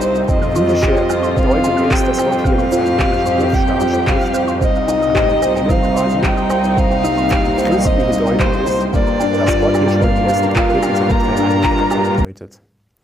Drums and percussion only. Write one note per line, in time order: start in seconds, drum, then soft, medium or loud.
0.01 shaker medium
0.15 shaker soft
0.28 kick loud
0.28 shaker soft
0.42 shaker soft
0.56 shaker medium
0.69 shaker soft
0.83 kick loud
0.83 clap loud
0.83 low woodblock medium
0.83 shaker soft
0.96 shaker soft
1.10 low woodblock medium
1.10 shaker medium
1.24 shaker soft
1.37 kick loud
1.37 shaker soft
1.51 shaker soft
1.64 shaker medium
1.78 shaker soft
1.91 kick loud
1.91 clap medium
1.91 shaker soft
2.05 shaker soft
2.19 low woodblock medium
2.19 shaker medium
2.32 shaker soft
2.45 kick loud
2.45 shaker soft
2.59 shaker soft
2.72 shaker medium
2.86 shaker soft
2.99 kick loud
2.99 clap medium
2.99 low woodblock medium
2.99 shaker soft
3.13 shaker soft
3.26 shaker medium
3.40 shaker soft
3.53 kick loud
3.53 shaker soft
3.67 shaker soft
3.80 shaker medium
3.94 shaker soft
4.07 kick loud
4.07 clap medium
4.07 shaker soft
4.21 shaker soft
4.34 shaker medium
4.48 shaker soft
4.61 kick loud
4.61 shaker soft
4.75 shaker soft
4.89 shaker medium
5.02 shaker soft
5.15 kick loud
5.15 clap medium
5.15 low woodblock medium
5.15 shaker soft
5.29 shaker soft
5.42 low woodblock medium
5.42 shaker medium
5.56 shaker soft
5.69 kick loud
5.69 shaker soft
5.83 shaker soft
5.97 shaker medium
6.10 shaker soft
6.23 kick loud
6.23 clap medium
6.23 shaker soft
6.37 shaker soft
6.50 low woodblock medium
6.50 shaker medium
6.64 shaker soft
6.77 kick loud
6.77 shaker soft
6.91 shaker soft
7.05 shaker medium
7.18 shaker soft
7.31 kick loud
7.31 clap medium
7.31 low woodblock medium
7.31 shaker soft
7.45 shaker soft
7.58 shaker medium
7.72 shaker soft
7.85 kick loud
7.85 shaker soft
7.99 shaker soft
8.13 shaker medium
8.26 shaker soft
8.39 kick loud
8.39 clap medium
8.39 shaker soft
8.53 shaker soft
8.67 shaker medium
8.80 shaker soft
8.93 kick loud
8.93 shaker soft
9.07 shaker soft
9.20 shaker medium
9.34 shaker soft
9.47 kick loud
9.47 clap medium
9.47 low woodblock medium
9.47 shaker soft
9.61 shaker soft
9.75 low woodblock medium
9.75 shaker medium
9.88 shaker soft
10.02 kick loud
10.02 shaker soft
10.16 shaker soft
10.29 shaker medium
10.43 shaker soft
10.56 kick loud
10.56 clap medium
10.56 shaker soft
10.70 shaker soft
10.83 low woodblock medium
10.83 shaker medium
10.96 shaker soft
11.10 kick loud
11.10 shaker soft
11.23 shaker soft
11.37 shaker medium
11.50 shaker soft
11.64 kick medium
11.64 clap loud
11.64 low woodblock medium
11.64 shaker soft
11.78 shaker soft
11.91 low woodblock medium
11.91 shaker medium
12.04 shaker soft
12.18 kick loud
12.18 shaker soft